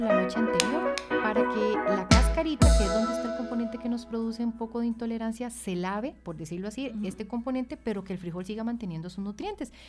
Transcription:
Already playing: E5
0.09 B3 D#4 F#4 B4 D#5
0.35 B3 D#4 F#4 B4
0.47 B4
0.60 B3 D#4 F#4 B4, finger snap
0.85 C#5
0.98 finger snap
1.10 B3 D#4 F#4 B4
1.35 B3 D#4 F#4 B4
1.61 B4
1.73 B3 D#4 F#4 G#4
1.86 D#5
2.09 B3 E4 G#4 E5, kick, snare
2.13 B4
2.60 B3 E4 G#4 B4 E5, kick, crash

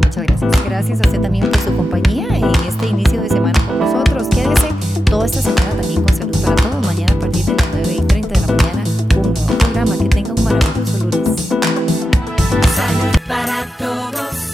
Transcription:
0.03 E3, kick
0.17 A3
0.28 A1 E3, kick, high conga, low conga
0.42 A1 A3 B3 C4 E4 G4 B4
0.53 E3, kick, clap
0.67 A2 C4
0.78 E3
0.92 E4
1.03 A1 E3 A3 C4 E4 G4 B4, kick
1.17 A3
1.28 A1 E3
1.41 A3 B3 C4 E4 G4 B4, clap, high conga
1.54 E3, kick, clap
1.67 A1 C4
1.79 E3, high conga
1.93 G2 E4, high conga
2.04 E3, kick
2.18 A3
2.29 A1 E3, high conga, low conga
2.42 A1 A3 B3 C4 E4 G4 B4
2.54 E3, kick, clap
2.68 A2 C4
2.80 E3, clap
2.93 E4
3.05 E3 A3 C4 E4 G4 B4, kick
3.18 A3, high conga
3.30 A2 A3 C4 E4 G4 B4, high conga
3.44 C4
3.56 E3, kick, clap
3.68 A3 C4 E4 G4 B4
3.80 A3 D4 E4 G4 D5, high conga
3.94 B3
4.06 E3, kick, closed hi-hat
4.19 A3, closed hi-hat
4.31 G1 E3, kick, open hi-hat, high conga, low conga
4.44 G1 A3 B3 D4 E4 G4 B4, closed hi-hat
4.57 E3, kick, clap, closed hi-hat
4.70 G2 D4, closed hi-hat
4.81 E3, open hi-hat
4.95 E4, closed hi-hat
5.06 G1 E3 A3 D4 E4 G4 B4, kick, closed hi-hat
5.20 A3, closed hi-hat
5.32 G1 E3, open hi-hat
5.44 A3 B3 D4 E4 G4 B4, clap, high conga
5.58 E3, kick, clap, closed hi-hat
5.71 G1 D4, closed hi-hat
5.83 E3, open hi-hat, high conga
5.96 E2 E4, closed hi-hat, high conga
6.08 E3, kick, closed hi-hat
6.22 A3, closed hi-hat
6.33 G1 E3, open hi-hat, high conga, low conga
6.46 G1 A3 B3 D4 E4 G4 B4, closed hi-hat
6.58 E3, kick, clap, closed hi-hat
6.72 G2 D4, closed hi-hat
6.84 E3, clap, open hi-hat
6.97 E4, closed hi-hat
7.08 G1 E3 A3 D4 E4 G4 B4, kick, closed hi-hat
7.22 A3, closed hi-hat, high conga
7.33 G1 E3, open hi-hat, high conga
7.47 A3 B3 D4 E4 G4 B4, closed hi-hat
7.59 E3, kick, clap, closed hi-hat
7.73 G1 D4, closed hi-hat
7.84 E3, open hi-hat, high conga
7.98 E2 E4, closed hi-hat
8.09 E3, kick, closed hi-hat
8.23 A3, closed hi-hat
8.35 A1 E3, kick, open hi-hat, high conga, low conga
8.48 A1 A3 B3 C4 E4 G4 B4, closed hi-hat
8.60 E3, kick, clap, closed hi-hat
8.74 A2 C4, closed hi-hat
8.85 E3, open hi-hat
8.99 E4, closed hi-hat
9.10 A1 E3 A3 C4 E4 G4 B4, kick, closed hi-hat
9.24 A3, closed hi-hat
9.36 A1 E3, open hi-hat
9.49 A3 B3 C4 E4 G4 B4, clap, high conga
9.61 E3, kick, clap, closed hi-hat
9.74 A1 C4, closed hi-hat
9.86 E3, open hi-hat, high conga
9.99 G2 E4, closed hi-hat, high conga
10.12 E3, kick, closed hi-hat
10.25 A3, closed hi-hat
10.37 A1 E3, open hi-hat, high conga, low conga
10.50 A1 A3 B3 C4 E4 G4 B4, closed hi-hat
10.61 E3, kick, clap, closed hi-hat
10.75 A2 C4, closed hi-hat
10.87 E3, open hi-hat
11.00 E4, closed hi-hat
11.12 E3 A3 C4 E4 G4 B4, closed hi-hat
11.26 A3, closed hi-hat, high conga, low conga
11.37 E3, open hi-hat, high conga
11.50 A3 B3 C4 E4 G4 B4, closed hi-hat
11.63 E3, clap, closed hi-hat
11.76 C4, closed hi-hat
11.88 E3, open hi-hat, high conga
12.02 E4, closed hi-hat
12.13 E3 A4 E5 G5 B5, kick, closed hi-hat
12.27 A3, closed hi-hat
12.38 G1 E3, kick, open hi-hat, high conga, low conga
12.51 G1 A3 B3 D4 E4 G4 B4, closed hi-hat
12.63 E3, kick, clap, closed hi-hat
12.76 G2 D4, closed hi-hat
12.88 E3, open hi-hat
13.01 E4, closed hi-hat
13.13 G1 E3 A3 D4 E4 G4 B4, kick, closed hi-hat

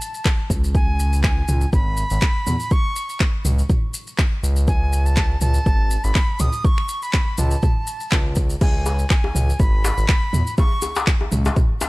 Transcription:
Already playing: A5
0.01 maracas
0.14 maracas
0.25 finger snap, kick, clap, maracas
0.50 C#2, kick, maracas
0.64 maracas
0.75 G#5, kick, maracas
0.99 maracas
1.13 maracas
1.24 G#5, finger snap, kick, clap, maracas
1.48 C#2, mid tom, maracas
1.61 maracas
1.73 G#1 B5, kick, maracas
1.97 maracas
2.10 G#1, maracas
2.21 finger snap, kick, clap, maracas
2.47 E2, mid tom, maracas
2.60 maracas
2.71 C#6, kick, maracas
2.96 maracas
3.10 maracas
3.20 finger snap, kick, clap, maracas
3.45 C#2, mid tom, maracas
3.59 maracas
3.70 kick, mid tom, maracas
3.94 maracas
4.07 maracas
4.19 finger snap, kick, clap, maracas
4.43 C#2, maracas
4.56 maracas
4.68 G#5, kick, maracas
4.93 maracas
5.06 A5, maracas
5.16 finger snap, kick, clap, maracas
5.41 C#2 A5, mid tom, maracas
5.54 maracas
5.66 G#1, kick, maracas
5.91 maracas
6.04 G#1 B5, maracas
6.15 finger snap, kick, clap, maracas
6.39 C#2 D#6, mid tom, maracas
6.53 maracas
6.65 C#6, kick, maracas
6.78 finger snap
6.89 maracas
7.02 B5, maracas
7.13 finger snap, kick, clap, maracas
7.38 C#2 A5, mid tom, maracas
7.51 maracas
7.62 kick, mid tom, maracas
7.87 maracas
8.00 maracas
8.12 C#2, finger snap, kick, clap, maracas
8.35 kick, maracas
8.50 maracas
8.61 C#2 G#5, kick, crash, djembe tone, maracas
8.86 djembe tone, maracas
8.99 maracas
9.10 G#5, finger snap, kick, clap, maracas
9.24 djembe tone
9.35 C#2, mid tom, maracas
9.50 maracas
9.59 G#1 B5, kick, maracas
9.84 djembe slap, maracas
9.98 G#1, maracas
10.09 finger snap, kick, clap, maracas
10.33 E2, mid tom, maracas
10.47 maracas
10.58 C#6, kick, djembe tone, maracas
10.82 djembe tone, maracas
10.96 djembe slap, maracas
11.07 finger snap, kick, clap, maracas
11.21 djembe tone
11.32 C#2, mid tom, maracas
11.45 djembe slap, maracas
11.56 kick, mid tom, maracas
11.81 djembe slap, djembe tone, maracas

